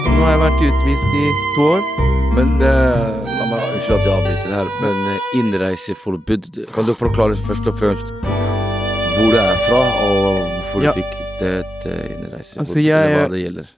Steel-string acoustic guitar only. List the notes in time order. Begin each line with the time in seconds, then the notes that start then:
0.04 C3 G3 A#3 E4 A#4
0.37 A#3
0.68 A#4
1.01 C3
1.65 E4
1.98 C3 A#4
2.31 A#3
2.60 A#4
2.93 C3
3.57 E4
3.88 G2 A4
7.04 G#2 A#4
7.44 A#3
7.83 A#4
8.23 G2 G3
8.27 B3 E4 A4
9.48 D5
9.55 G5